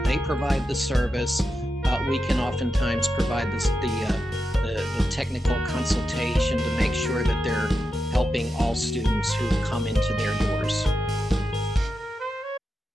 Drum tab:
CC |--------|--------|--------|--------|
HH |x-x-x-x-|x-x-x-x-|xoxoxoxo|xoxoxoxo|
SD |--o---o-|--o---o-|--o---o-|--o---o-|
BD |o-o-o-o-|o-o-o-o-|o-o-o-o-|o-o-o-o-|

CC |--------|--------|----x---|
HH |xoxoxoxo|xoxoxoxo|xoxo----|
SD |--o---o-|--o---o-|--o-----|
BD |o-o-o-o-|o-o-o-o-|o-o-o---|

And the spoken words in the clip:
They provide the service. Uh, we can oftentimes provide this, the, uh, the, the technical consultation to make sure that they're helping all students who come into their doors. Yes, sir.